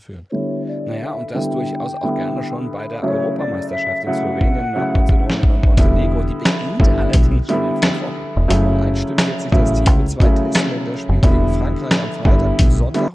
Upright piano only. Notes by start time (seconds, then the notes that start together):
0.32 D3 G3 B3 E4
1.34 D3 G3 B3 E4
2.03 D3 G3 B3 E4
3.02 C#3 F#3 A3 E4
4.07 C#3 F#3 A3 E4
4.76 C#3 F#3 A3 E4
5.77 D3 G3 B3 E4
6.80 D3 G3 B3 E4
7.49 D3 G3 B3 E4
8.48 C#3 F#3 A3 E4
9.52 C#3 F#3 A3 E4
10.21 C#3 F#3 A3 E4
11.23 D3 G3 B3 E4
12.25 D3 G3 B3 E4
12.94 D3 G3 B3 E4